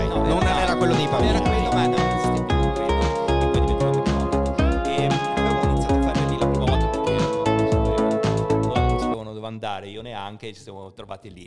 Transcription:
Already playing: harmonium C#3 E3 A3 E4, clean electric guitar A4
0.15 analog synth bass A1, synth keys C#4 E4 A4
0.41 analog synth bass B1, harmonium D#3 F#3 B3 F#4, clean electric guitar F#4, kick, closed hi-hat
0.55 closed hi-hat
0.68 synth keys B3 D#4 F#4, closed hi-hat
0.80 analog synth bass B1, closed hi-hat
0.94 clean electric guitar G#4, snare, closed hi-hat
1.07 closed hi-hat
1.19 analog synth bass B1, synth keys B3 D#4 F4, kick, closed hi-hat
1.33 synth keys B3 D#4 F#4, closed hi-hat
1.46 analog synth bass B1, clean electric guitar F#4, kick, closed hi-hat
1.59 closed hi-hat
1.72 analog synth bass B2, synth keys B3 D#4 F#4, closed hi-hat
1.85 closed hi-hat
1.98 analog synth bass B1, clean electric guitar F#4, snare, closed hi-hat
2.11 closed hi-hat
2.24 analog synth bass B1, synth keys B3 D#4 F#4, closed hi-hat
2.37 closed hi-hat
2.50 analog synth bass C#2, harmonium C#3 F3 G#3 F4, clean electric guitar G#4, kick, closed hi-hat
2.63 closed hi-hat
2.76 synth keys C#4 F4 G#4, closed hi-hat
2.89 analog synth bass C#2, clean electric guitar A#4, closed hi-hat
3.02 snare, closed hi-hat
3.15 closed hi-hat
3.28 analog synth bass C#2, synth keys C#4 F4 A#4, clean electric guitar G#4, closed hi-hat
3.41 synth keys C#4 F4 G#4, closed hi-hat
3.54 analog synth bass C#2, kick, closed hi-hat
3.68 closed hi-hat
3.80 analog synth bass C#3, synth keys C#4 F4 G#4, closed hi-hat
3.94 closed hi-hat
4.07 analog synth bass C#2, snare, closed hi-hat
4.20 closed hi-hat
4.32 analog synth bass C#2, synth keys C#4 F4 G#4, closed hi-hat
4.46 closed hi-hat
4.59 analog synth bass C#2, clean electric guitar F4, kick, closed hi-hat
4.72 closed hi-hat
4.85 synth keys C#4 F4 G#4, closed hi-hat
4.98 analog synth bass C#2, closed hi-hat
5.11 clean electric guitar G#4, snare, closed hi-hat
5.24 closed hi-hat
5.37 analog synth bass C#2, synth keys C#4 F4 G#4, clean electric guitar G#4, closed hi-hat
5.50 synth keys C#4 F4 G#4, closed hi-hat
5.63 analog synth bass C#2, kick, closed hi-hat
5.77 closed hi-hat
5.89 analog synth bass C#3, synth keys C#4 F4 G#4, kick, closed hi-hat
6.03 closed hi-hat
6.15 analog synth bass C#2, snare, closed hi-hat
6.29 closed hi-hat
6.41 analog synth bass C#2, synth keys C#4 F4 B4, closed hi-hat
6.55 closed hi-hat
6.67 analog synth bass A1, harmonium C#3 E3 A3 E4, clean electric guitar A4, kick, closed hi-hat
6.81 closed hi-hat
6.93 synth keys C#4 E4 A4, closed hi-hat
7.07 analog synth bass A1, clean electric guitar B4, closed hi-hat
7.19 snare, closed hi-hat
7.33 closed hi-hat
7.45 analog synth bass A1, synth keys C#4 E4 A4, clean electric guitar A4, closed hi-hat
7.59 synth keys C#4 E4 A4, closed hi-hat
7.72 analog synth bass A1, kick, closed hi-hat
7.85 closed hi-hat
7.98 analog synth bass A2, synth keys C#4 E4 B4, closed hi-hat
8.11 closed hi-hat
8.24 analog synth bass A1, snare, closed hi-hat
8.37 closed hi-hat
8.50 analog synth bass A1, synth keys C#4 E4 A4, closed hi-hat
8.63 closed hi-hat
8.76 analog synth bass B1, harmonium D#3 F#3 B3 F#4, clean electric guitar F#4, kick, closed hi-hat
8.89 closed hi-hat
9.02 synth keys B3 D#4 F#4, closed hi-hat

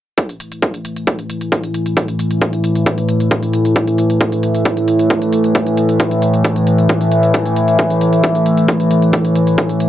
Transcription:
0.18 synth drone A2 E3, kick, closed hi-hat
0.29 closed hi-hat
0.40 closed hi-hat
0.52 closed hi-hat
0.62 kick, closed hi-hat
0.74 closed hi-hat
0.85 closed hi-hat
0.97 closed hi-hat
1.07 kick, closed hi-hat
1.19 closed hi-hat
1.30 closed hi-hat
1.41 closed hi-hat
1.52 kick, closed hi-hat
1.64 closed hi-hat
1.74 closed hi-hat
1.86 closed hi-hat
1.97 kick, closed hi-hat
2.08 closed hi-hat
2.19 closed hi-hat
2.31 closed hi-hat
2.42 kick, closed hi-hat
2.53 closed hi-hat
2.64 closed hi-hat
2.75 closed hi-hat
2.86 kick, closed hi-hat
2.98 closed hi-hat
3.09 closed hi-hat
3.20 closed hi-hat
3.31 kick, closed hi-hat
3.43 closed hi-hat
3.54 closed hi-hat
3.65 closed hi-hat
3.76 kick, closed hi-hat
3.88 closed hi-hat
3.98 closed hi-hat
4.10 closed hi-hat
4.21 kick, closed hi-hat
4.32 closed hi-hat
4.43 closed hi-hat
4.55 closed hi-hat
4.65 kick, closed hi-hat
4.77 closed hi-hat
4.88 closed hi-hat
4.99 closed hi-hat
5.10 kick, closed hi-hat
5.22 closed hi-hat
5.33 closed hi-hat
5.44 closed hi-hat
5.55 kick, closed hi-hat
5.67 closed hi-hat
5.77 closed hi-hat
5.89 closed hi-hat
6.00 kick, closed hi-hat
6.11 closed hi-hat
6.22 closed hi-hat
6.34 closed hi-hat
6.45 kick, closed hi-hat
6.56 closed hi-hat
6.67 closed hi-hat
6.78 closed hi-hat
6.89 kick, closed hi-hat
7.01 closed hi-hat
7.12 closed hi-hat
7.23 closed hi-hat
7.34 kick, closed hi-hat
7.46 closed hi-hat
7.56 closed hi-hat
7.68 closed hi-hat
7.79 kick, closed hi-hat
7.90 closed hi-hat
8.01 closed hi-hat
8.13 closed hi-hat
8.24 kick, closed hi-hat
8.35 closed hi-hat
8.46 closed hi-hat
8.58 closed hi-hat
8.68 kick, closed hi-hat
8.80 closed hi-hat
8.91 closed hi-hat
9.02 closed hi-hat
9.13 kick, closed hi-hat
9.25 closed hi-hat
9.36 closed hi-hat
9.47 closed hi-hat
9.58 kick, closed hi-hat
9.69 closed hi-hat
9.80 closed hi-hat

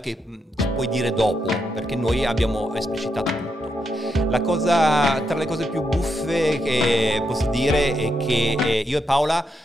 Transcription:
0.58 clean electric guitar A2 G3 C#4 E4, tonewheel organ A3 C#4 G4, tine electric piano A3 G4 B4 C#5 E5, kick, closed hi-hat
1.20 closed hi-hat
1.48 clean electric guitar A2 G3 C#4 E4, finger snap, closed hi-hat
2.08 kick, closed hi-hat
2.37 kick, closed hi-hat
2.97 closed hi-hat
3.26 clean electric guitar A2 G3 C#4 E4, finger snap, closed hi-hat
3.86 closed hi-hat
4.14 tonewheel organ A3 C#4 G4, tine electric piano A3 G4 B4 C#5 E5, kick, closed hi-hat
4.75 closed hi-hat
5.03 clean electric guitar A2 G3 C#4 E4, finger snap, closed hi-hat
5.63 closed hi-hat
5.93 kick, closed hi-hat
6.52 closed hi-hat
6.81 clean electric guitar A2 G3 C#4 E4, finger snap, closed hi-hat
7.11 tine electric piano A5
7.40 tine electric piano E5, kick, closed hi-hat
7.69 tine electric piano D3 F#4 A4 C5 E5, clean electric guitar D3 A3 C4 F#4, tonewheel organ C4 D4 F#4, kick, closed hi-hat
8.30 closed hi-hat
8.59 clean electric guitar D3 A3 C4 F#4, finger snap, closed hi-hat

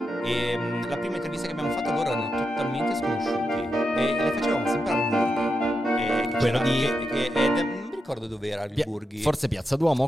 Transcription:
0.07 bassoon A#2, french horn F3, clarinet D4, oboe A#4, flute A#4
0.20 french horn A#3, clarinet F4, oboe F4
0.33 french horn F3, clarinet D4, oboe A#4
0.46 french horn A#3, clarinet F4, oboe F4
0.59 french horn F3, clarinet D4, oboe A#4
0.72 french horn A#3, clarinet F4, oboe F4
0.84 bassoon A#2, french horn F3, clarinet D4, oboe A#4
0.97 french horn A#3, clarinet F4, oboe F4
1.10 french horn F3, clarinet D4, oboe A#4
1.23 french horn A#3, oboe F4, clarinet F4
1.36 french horn F3, clarinet D4, oboe A#4
1.49 french horn A#3, clarinet F4, oboe F4
1.61 bassoon A#2, french horn A#3, clarinet D4, oboe F4, flute F5
1.84 bassoon A#2, french horn A#3, clarinet D4, oboe F4, flute G5
2.09 bassoon A#2, french horn A#3, clarinet D4, oboe F4, flute A5
2.32 bassoon A#2, french horn A#3, clarinet D4, oboe F4, flute G5
2.56 bassoon A#2, french horn A#3, clarinet D4, oboe F4
2.78 bassoon A#2, french horn A#3, clarinet D4, oboe F4, flute F5
3.01 bassoon A#2, french horn A#3, clarinet D#4, oboe G4, flute G5
3.25 bassoon A#2, french horn A#3, clarinet D#4, oboe G4
3.48 bassoon A#2, french horn A#3, clarinet D#4, oboe G4, flute F5
3.71 bassoon A#2, french horn A#3, clarinet D#4, oboe G4, flute D#5
3.95 bassoon A#2, french horn A#3, clarinet D#4, oboe G4
4.18 bassoon A#2, french horn A#3, clarinet D#4, oboe G4
4.41 bassoon A#2, french horn A#3, clarinet D4, oboe F4, flute F5
4.64 bassoon A#2, french horn A#3, clarinet D4, oboe F4, flute G5
4.88 bassoon A#2, french horn A#3, clarinet D4, oboe F4, flute A5
5.11 bassoon A#2, french horn A#3, clarinet D4, oboe F4, flute G5
5.36 bassoon A#2, french horn A#3, clarinet D4, oboe F4
5.60 bassoon A#2, french horn A#3, clarinet D4, oboe F4, flute F5
5.84 bassoon A#2, french horn A#3, clarinet D#4, oboe F#4, flute F#5
6.08 bassoon A#2, french horn A#3, clarinet D#4, oboe F#4
6.33 bassoon A#2, french horn A#3, clarinet D#4, oboe F#4, flute F5
6.58 bassoon A#2, french horn A#3, clarinet D#4, oboe F#4, flute D#5
6.84 bassoon A#2, french horn A#3, clarinet D#4, oboe F#4
7.10 bassoon A#2, french horn A#3, clarinet D#4, oboe F#4
7.35 bassoon A#2, french horn A#3, clarinet D4, oboe F4, flute A#4

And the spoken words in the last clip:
e um, la prima intervista che abbiamo fatto loro erano totalmente sconosciuti e le facevamo sempre al Burghi. Eh, che Quello di- che- che è- non mi ricordo dove era il Pia- Burghi. Forse Piazza Duomo?